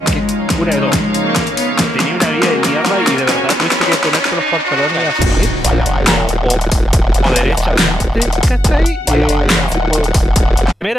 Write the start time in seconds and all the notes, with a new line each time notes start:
Already playing: F4 D#5, riser
0.07 C#2 C#3 F3 G#3 D#4, kick, snare, closed hi-hat
0.16 C#5 F5
0.29 closed hi-hat
0.50 G#3, kick, snare, closed hi-hat
0.72 closed hi-hat
0.93 G#3, kick, snare, closed hi-hat
1.14 closed hi-hat
1.25 A#3
1.36 kick, snare, closed hi-hat
1.47 closed hi-hat
1.57 B3, open hi-hat
1.79 F#2 F#3 G#3 A#3 F#4, kick, snare, closed hi-hat
1.92 A#4
2.00 snare, closed hi-hat
2.22 A#3, kick, snare, closed hi-hat
2.43 snare, closed hi-hat
2.56 G#5
2.64 A#3, kick, snare, closed hi-hat
2.86 snare, closed hi-hat
2.97 A#3
3.07 kick, snare, closed hi-hat
3.18 closed hi-hat
3.29 C#4, snare, open hi-hat
3.50 B2 B3 C#4 D#4, kick, snare, closed hi-hat
3.61 snare
3.67 C#5 B5
3.72 snare, closed hi-hat
3.83 snare
3.93 B3, kick, snare, closed hi-hat
4.04 snare
4.15 snare, closed hi-hat
4.25 snare
4.36 D#4
4.68 F#4
4.79 high tom
4.90 high tom
5.00 F#4
5.11 mid tom
5.22 D#1, kick, closed hi-hat, crash, impact
5.35 F#5
5.43 closed hi-hat
5.64 A#1, closed hi-hat
5.86 F#1, closed hi-hat
6.07 snare, clap, closed hi-hat
6.29 D#1, closed hi-hat
6.50 closed hi-hat
6.61 closed hi-hat
6.72 D#1, kick, open hi-hat
6.93 D#1, kick, closed hi-hat
7.14 F1, closed hi-hat
7.25 snare
7.36 F1, closed hi-hat
7.57 D#1, closed hi-hat
7.79 snare, clap, closed hi-hat
8.00 D#1, kick, closed hi-hat
8.22 closed hi-hat
8.33 closed hi-hat
8.43 kick, open hi-hat
8.64 D#1, kick, closed hi-hat
8.86 closed hi-hat
9.07 A#1, closed hi-hat
9.29 F#1, closed hi-hat
9.50 snare, clap, closed hi-hat
9.72 D#1, closed hi-hat
9.93 closed hi-hat
10.04 closed hi-hat
10.14 D#1, kick, open hi-hat
10.36 D#1, kick, closed hi-hat
10.57 F1, closed hi-hat
10.68 snare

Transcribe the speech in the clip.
que una de dos. O tenéis una vida de mierda y de verdad tuviste que ponerte los pantalones Claro, y asumir. Sacarte la O, o, o derechamente, ¿cachai? Eh, así como primer